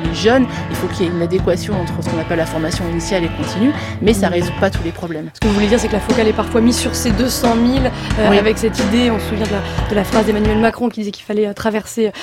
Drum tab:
CC |----------------|------------x---|x---------------|----------------|
RD |----------------|----------------|----b---b---b---|b---b---b---b---|
SD |----o-------o---|----o-----------|----o-----o-o---|----o-------o---|
T2 |----------o-o---|----------o-----|----------------|----------------|
FT |o--o-oo-o--o----|o--o--o-oo-o----|----------------|----------------|
BD |o-------o-------|o-------o---o---|o---------o---o-|o---------o---o-|